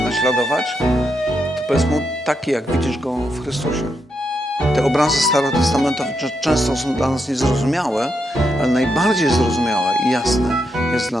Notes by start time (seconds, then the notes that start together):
0.11 A5
0.59 F#5
0.79 B1 B2 D#3 A3 B3 D#4 F#4 A4 D#5
1.26 F#1 F#2 B3 D#4 A4
1.73 E2 E3 A3 C#4 E4 A4 E5
2.67 E2 E3 F#3 B3 E4 F#4 G#4
3.16 B1 B2 E4 F#4 G#4
3.41 G1
3.47 F#1
3.52 G1
3.58 G#1
3.64 A1 A2 E3 B3 C#4 A4 B4
4.12 G#5
4.59 D2 D3 F#3 A3 D4 F#4 A4 F#5
5.06 A1 A2 D4 F#4 A4 B5
5.31 A5
5.52 E2 E3 A3 B3 E4 A4 G#5
5.78 F#5
6.02 E5
6.47 B1 B2 F#3 B3 D4 A4 F#5
6.94 F#1 F#2 B3 D4 A4
7.40 C#2 C#3 F3 G#3 C#4 F4 G#4
7.89 F5
8.34 D2 D3 F3 D4 E4 F4 A4 E5
8.81 A1 A2 D4 E4 F4 A5
9.28 E2 E3 F#3 G#3 B3 E4 F#4 G#4 G#5
10.23 B1 B2 F#3 G#3 B3 E4 F#4 G#4
10.50 E5 G#5
10.72 E2 E3 G#3 E4 F#4 B4 F#5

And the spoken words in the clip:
naśladować, to powiedz mu taki, jak widzisz go w Chrystusie. Te obrazy starotestamentowe często są dla nas niezrozumiałe, ale najbardziej zrozumiałe i jasne jest dla